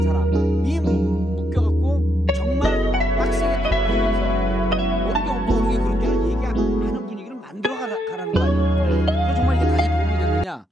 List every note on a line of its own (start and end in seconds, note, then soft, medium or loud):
0.00 1.52 D#2 loud
0.00 0.20 F#3 medium
0.00 0.33 C#4 medium
0.00 0.33 D#4 medium
0.00 0.34 F4 medium
0.00 2.65 F#4 medium
0.00 0.45 A#4 medium
0.00 0.87 A#4 loud
0.32 0.74 F#3 medium
0.32 0.74 C#4 medium
0.32 0.74 D#4 medium
0.32 0.75 F4 medium
0.32 0.76 G#4 loud
0.83 0.91 F3 medium
0.83 1.97 C#4 medium
0.83 1.97 D#4 medium
0.83 1.98 F4 medium
0.83 1.98 A#4 loud
0.90 2.00 F#3 medium
1.56 2.29 D#2 loud
2.28 2.62 C#2 loud
2.28 2.61 C#5 medium
2.62 3.66 F#1 loud
2.62 6.88 F#3 medium
2.62 3.06 B3 medium
2.62 6.88 C#4 medium
2.62 6.88 E4 medium
2.62 3.06 E4 medium
2.62 6.88 F#4 medium
2.62 3.07 F#4 medium
2.62 3.05 G#4 medium
2.62 3.07 A4 loud
2.62 6.88 B4 medium
2.62 6.88 C#5 medium
2.62 2.93 D#5 medium
2.94 3.00 F#5 medium
3.00 3.64 E5 medium
3.17 3.73 B3 medium
3.17 3.73 E4 medium
3.17 3.74 F#4 medium
3.17 3.73 G#4 medium
3.17 3.74 A4 medium
3.65 3.71 D#5 medium
3.71 5.45 F#1 loud
3.71 4.72 E5 medium
3.88 5.01 G#3 medium
3.88 5.01 B3 medium
3.88 5.02 E4 medium
3.88 5.02 F#4 medium
3.88 5.03 B4 medium
4.72 4.78 D#5 medium
4.79 5.11 E5 medium
5.15 6.17 A5 loud
5.47 6.22 F#1 loud
5.47 5.91 A3 medium
5.47 5.91 B3 medium
5.47 5.92 E4 medium
5.47 5.92 F#4 medium
5.47 5.93 A4 loud
6.03 6.45 B3 medium
6.03 6.46 E4 medium
6.03 6.46 F#4 medium
6.03 6.45 G#4 medium
6.03 6.47 A4 medium
6.21 6.58 A1 loud
6.55 6.90 F#1 medium
6.55 6.91 G#3 medium
6.55 6.92 B3 medium
6.55 6.92 E4 medium
6.55 6.93 F#4 medium
6.55 6.93 G#4 loud
7.65 8.16 A4 medium
8.16 8.38 G#4 medium
8.33 9.38 D#2 loud
8.33 10.44 D#3 medium
8.33 8.77 F#3 loud
8.33 8.77 C#4 medium
8.33 10.44 C#4 medium
8.33 8.77 D#4 medium
8.33 10.44 D#4 medium
8.33 8.78 F4 medium
8.33 10.44 G#4 medium
8.33 8.78 G#4 loud
8.33 8.90 C#5 loud
8.33 10.44 F5 medium
8.88 9.44 F#3 medium
8.88 9.44 C#4 medium
8.88 9.45 D#4 medium
8.88 9.45 F4 medium
8.88 9.46 G#4 medium
8.88 9.07 B4 loud
9.08 9.74 F5 loud
9.42 10.35 D#2 loud
9.60 10.44 C#4 medium
9.60 10.44 D#4 medium
9.60 10.44 F4 medium
9.60 10.44 F#4 medium
9.60 10.44 G#4 medium
9.79 10.44 F5 loud
10.33 10.44 F2 medium